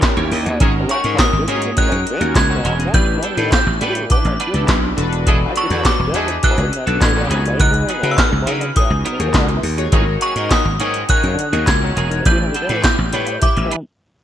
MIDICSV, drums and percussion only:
0, 0, Header, 1, 2, 480
1, 0, Start_track
1, 0, Key_signature, 5, "minor"
1, 0, Tempo, 582524
1, 499, Time_signature, 4, 2, 24, 8
1, 11342, End_track
2, 0, Start_track
2, 0, Title_t, "Drums"
2, 17, Note_on_c, 9, 42, 82
2, 19, Note_on_c, 9, 36, 114
2, 21, Note_on_c, 9, 39, 90
2, 24, Note_on_c, 9, 38, 113
2, 100, Note_off_c, 9, 42, 0
2, 101, Note_off_c, 9, 36, 0
2, 103, Note_off_c, 9, 39, 0
2, 106, Note_off_c, 9, 38, 0
2, 139, Note_on_c, 9, 42, 34
2, 222, Note_off_c, 9, 42, 0
2, 260, Note_on_c, 9, 46, 66
2, 342, Note_off_c, 9, 46, 0
2, 381, Note_on_c, 9, 42, 49
2, 464, Note_off_c, 9, 42, 0
2, 496, Note_on_c, 9, 42, 102
2, 499, Note_on_c, 9, 36, 122
2, 579, Note_off_c, 9, 42, 0
2, 581, Note_off_c, 9, 36, 0
2, 735, Note_on_c, 9, 42, 84
2, 818, Note_off_c, 9, 42, 0
2, 857, Note_on_c, 9, 42, 52
2, 939, Note_off_c, 9, 42, 0
2, 976, Note_on_c, 9, 42, 90
2, 977, Note_on_c, 9, 39, 83
2, 979, Note_on_c, 9, 36, 108
2, 980, Note_on_c, 9, 38, 109
2, 1059, Note_off_c, 9, 42, 0
2, 1060, Note_off_c, 9, 39, 0
2, 1061, Note_off_c, 9, 36, 0
2, 1063, Note_off_c, 9, 38, 0
2, 1217, Note_on_c, 9, 42, 81
2, 1300, Note_off_c, 9, 42, 0
2, 1333, Note_on_c, 9, 42, 60
2, 1415, Note_off_c, 9, 42, 0
2, 1457, Note_on_c, 9, 42, 94
2, 1462, Note_on_c, 9, 36, 111
2, 1539, Note_off_c, 9, 42, 0
2, 1544, Note_off_c, 9, 36, 0
2, 1581, Note_on_c, 9, 42, 38
2, 1663, Note_off_c, 9, 42, 0
2, 1703, Note_on_c, 9, 42, 74
2, 1785, Note_off_c, 9, 42, 0
2, 1821, Note_on_c, 9, 42, 58
2, 1903, Note_off_c, 9, 42, 0
2, 1939, Note_on_c, 9, 36, 120
2, 1940, Note_on_c, 9, 42, 86
2, 1943, Note_on_c, 9, 39, 87
2, 1946, Note_on_c, 9, 38, 112
2, 2022, Note_off_c, 9, 36, 0
2, 2022, Note_off_c, 9, 42, 0
2, 2025, Note_off_c, 9, 39, 0
2, 2028, Note_off_c, 9, 38, 0
2, 2183, Note_on_c, 9, 42, 77
2, 2265, Note_off_c, 9, 42, 0
2, 2305, Note_on_c, 9, 42, 50
2, 2387, Note_off_c, 9, 42, 0
2, 2421, Note_on_c, 9, 36, 113
2, 2421, Note_on_c, 9, 42, 90
2, 2503, Note_off_c, 9, 36, 0
2, 2504, Note_off_c, 9, 42, 0
2, 2658, Note_on_c, 9, 42, 80
2, 2741, Note_off_c, 9, 42, 0
2, 2781, Note_on_c, 9, 42, 54
2, 2863, Note_off_c, 9, 42, 0
2, 2901, Note_on_c, 9, 36, 110
2, 2901, Note_on_c, 9, 42, 91
2, 2902, Note_on_c, 9, 39, 77
2, 2905, Note_on_c, 9, 38, 101
2, 2983, Note_off_c, 9, 36, 0
2, 2984, Note_off_c, 9, 42, 0
2, 2985, Note_off_c, 9, 39, 0
2, 2988, Note_off_c, 9, 38, 0
2, 3140, Note_on_c, 9, 42, 76
2, 3222, Note_off_c, 9, 42, 0
2, 3256, Note_on_c, 9, 42, 57
2, 3339, Note_off_c, 9, 42, 0
2, 3378, Note_on_c, 9, 42, 99
2, 3382, Note_on_c, 9, 36, 114
2, 3460, Note_off_c, 9, 42, 0
2, 3465, Note_off_c, 9, 36, 0
2, 3500, Note_on_c, 9, 42, 40
2, 3583, Note_off_c, 9, 42, 0
2, 3624, Note_on_c, 9, 42, 72
2, 3707, Note_off_c, 9, 42, 0
2, 3740, Note_on_c, 9, 42, 57
2, 3822, Note_off_c, 9, 42, 0
2, 3857, Note_on_c, 9, 42, 87
2, 3859, Note_on_c, 9, 36, 119
2, 3861, Note_on_c, 9, 39, 90
2, 3864, Note_on_c, 9, 38, 119
2, 3940, Note_off_c, 9, 42, 0
2, 3941, Note_off_c, 9, 36, 0
2, 3943, Note_off_c, 9, 39, 0
2, 3946, Note_off_c, 9, 38, 0
2, 4101, Note_on_c, 9, 42, 71
2, 4184, Note_off_c, 9, 42, 0
2, 4223, Note_on_c, 9, 42, 50
2, 4306, Note_off_c, 9, 42, 0
2, 4340, Note_on_c, 9, 36, 121
2, 4340, Note_on_c, 9, 42, 95
2, 4422, Note_off_c, 9, 36, 0
2, 4422, Note_off_c, 9, 42, 0
2, 4578, Note_on_c, 9, 42, 81
2, 4661, Note_off_c, 9, 42, 0
2, 4700, Note_on_c, 9, 42, 53
2, 4783, Note_off_c, 9, 42, 0
2, 4819, Note_on_c, 9, 42, 88
2, 4820, Note_on_c, 9, 36, 108
2, 4820, Note_on_c, 9, 39, 79
2, 4823, Note_on_c, 9, 38, 107
2, 4901, Note_off_c, 9, 42, 0
2, 4902, Note_off_c, 9, 39, 0
2, 4903, Note_off_c, 9, 36, 0
2, 4905, Note_off_c, 9, 38, 0
2, 5058, Note_on_c, 9, 42, 83
2, 5141, Note_off_c, 9, 42, 0
2, 5175, Note_on_c, 9, 42, 57
2, 5258, Note_off_c, 9, 42, 0
2, 5297, Note_on_c, 9, 42, 96
2, 5302, Note_on_c, 9, 36, 112
2, 5379, Note_off_c, 9, 42, 0
2, 5384, Note_off_c, 9, 36, 0
2, 5421, Note_on_c, 9, 42, 38
2, 5503, Note_off_c, 9, 42, 0
2, 5545, Note_on_c, 9, 42, 75
2, 5627, Note_off_c, 9, 42, 0
2, 5662, Note_on_c, 9, 42, 56
2, 5744, Note_off_c, 9, 42, 0
2, 5779, Note_on_c, 9, 36, 117
2, 5780, Note_on_c, 9, 42, 91
2, 5783, Note_on_c, 9, 39, 91
2, 5787, Note_on_c, 9, 38, 114
2, 5861, Note_off_c, 9, 36, 0
2, 5863, Note_off_c, 9, 42, 0
2, 5866, Note_off_c, 9, 39, 0
2, 5869, Note_off_c, 9, 38, 0
2, 6021, Note_on_c, 9, 42, 78
2, 6103, Note_off_c, 9, 42, 0
2, 6143, Note_on_c, 9, 42, 54
2, 6225, Note_off_c, 9, 42, 0
2, 6259, Note_on_c, 9, 36, 118
2, 6259, Note_on_c, 9, 42, 98
2, 6341, Note_off_c, 9, 36, 0
2, 6341, Note_off_c, 9, 42, 0
2, 6376, Note_on_c, 9, 42, 38
2, 6459, Note_off_c, 9, 42, 0
2, 6498, Note_on_c, 9, 42, 81
2, 6581, Note_off_c, 9, 42, 0
2, 6621, Note_on_c, 9, 42, 56
2, 6703, Note_off_c, 9, 42, 0
2, 6739, Note_on_c, 9, 36, 113
2, 6740, Note_on_c, 9, 42, 90
2, 6741, Note_on_c, 9, 39, 86
2, 6744, Note_on_c, 9, 38, 104
2, 6821, Note_off_c, 9, 36, 0
2, 6822, Note_off_c, 9, 42, 0
2, 6823, Note_off_c, 9, 39, 0
2, 6826, Note_off_c, 9, 38, 0
2, 6979, Note_on_c, 9, 42, 82
2, 7062, Note_off_c, 9, 42, 0
2, 7096, Note_on_c, 9, 42, 59
2, 7179, Note_off_c, 9, 42, 0
2, 7217, Note_on_c, 9, 42, 98
2, 7221, Note_on_c, 9, 36, 110
2, 7300, Note_off_c, 9, 42, 0
2, 7303, Note_off_c, 9, 36, 0
2, 7462, Note_on_c, 9, 42, 75
2, 7545, Note_off_c, 9, 42, 0
2, 7579, Note_on_c, 9, 42, 59
2, 7662, Note_off_c, 9, 42, 0
2, 7694, Note_on_c, 9, 42, 82
2, 7696, Note_on_c, 9, 36, 117
2, 7698, Note_on_c, 9, 39, 94
2, 7701, Note_on_c, 9, 38, 124
2, 7777, Note_off_c, 9, 42, 0
2, 7779, Note_off_c, 9, 36, 0
2, 7780, Note_off_c, 9, 39, 0
2, 7783, Note_off_c, 9, 38, 0
2, 7816, Note_on_c, 9, 42, 34
2, 7899, Note_off_c, 9, 42, 0
2, 7938, Note_on_c, 9, 46, 72
2, 8020, Note_off_c, 9, 46, 0
2, 8060, Note_on_c, 9, 42, 53
2, 8143, Note_off_c, 9, 42, 0
2, 8175, Note_on_c, 9, 42, 99
2, 8177, Note_on_c, 9, 36, 120
2, 8257, Note_off_c, 9, 42, 0
2, 8259, Note_off_c, 9, 36, 0
2, 8413, Note_on_c, 9, 42, 82
2, 8496, Note_off_c, 9, 42, 0
2, 8535, Note_on_c, 9, 42, 57
2, 8618, Note_off_c, 9, 42, 0
2, 8657, Note_on_c, 9, 42, 87
2, 8658, Note_on_c, 9, 36, 104
2, 8658, Note_on_c, 9, 39, 80
2, 8661, Note_on_c, 9, 38, 112
2, 8739, Note_off_c, 9, 42, 0
2, 8740, Note_off_c, 9, 36, 0
2, 8740, Note_off_c, 9, 39, 0
2, 8743, Note_off_c, 9, 38, 0
2, 8896, Note_on_c, 9, 42, 85
2, 8978, Note_off_c, 9, 42, 0
2, 9014, Note_on_c, 9, 42, 59
2, 9096, Note_off_c, 9, 42, 0
2, 9136, Note_on_c, 9, 42, 105
2, 9141, Note_on_c, 9, 36, 108
2, 9218, Note_off_c, 9, 42, 0
2, 9223, Note_off_c, 9, 36, 0
2, 9258, Note_on_c, 9, 42, 38
2, 9341, Note_off_c, 9, 42, 0
2, 9383, Note_on_c, 9, 42, 73
2, 9465, Note_off_c, 9, 42, 0
2, 9501, Note_on_c, 9, 42, 56
2, 9583, Note_off_c, 9, 42, 0
2, 9617, Note_on_c, 9, 42, 89
2, 9618, Note_on_c, 9, 36, 126
2, 9620, Note_on_c, 9, 39, 97
2, 9624, Note_on_c, 9, 38, 112
2, 9699, Note_off_c, 9, 42, 0
2, 9700, Note_off_c, 9, 36, 0
2, 9703, Note_off_c, 9, 39, 0
2, 9706, Note_off_c, 9, 38, 0
2, 9862, Note_on_c, 9, 42, 80
2, 9944, Note_off_c, 9, 42, 0
2, 9982, Note_on_c, 9, 42, 53
2, 10065, Note_off_c, 9, 42, 0
2, 10098, Note_on_c, 9, 42, 104
2, 10099, Note_on_c, 9, 36, 115
2, 10180, Note_off_c, 9, 42, 0
2, 10181, Note_off_c, 9, 36, 0
2, 10337, Note_on_c, 9, 42, 83
2, 10419, Note_off_c, 9, 42, 0
2, 10458, Note_on_c, 9, 42, 56
2, 10541, Note_off_c, 9, 42, 0
2, 10576, Note_on_c, 9, 42, 90
2, 10577, Note_on_c, 9, 39, 82
2, 10578, Note_on_c, 9, 36, 101
2, 10581, Note_on_c, 9, 38, 105
2, 10659, Note_off_c, 9, 42, 0
2, 10660, Note_off_c, 9, 39, 0
2, 10661, Note_off_c, 9, 36, 0
2, 10663, Note_off_c, 9, 38, 0
2, 10816, Note_on_c, 9, 42, 79
2, 10898, Note_off_c, 9, 42, 0
2, 10931, Note_on_c, 9, 42, 60
2, 11014, Note_off_c, 9, 42, 0
2, 11055, Note_on_c, 9, 42, 102
2, 11060, Note_on_c, 9, 36, 107
2, 11137, Note_off_c, 9, 42, 0
2, 11143, Note_off_c, 9, 36, 0
2, 11179, Note_on_c, 9, 42, 36
2, 11261, Note_off_c, 9, 42, 0
2, 11301, Note_on_c, 9, 42, 76
2, 11342, Note_off_c, 9, 42, 0
2, 11342, End_track
0, 0, End_of_file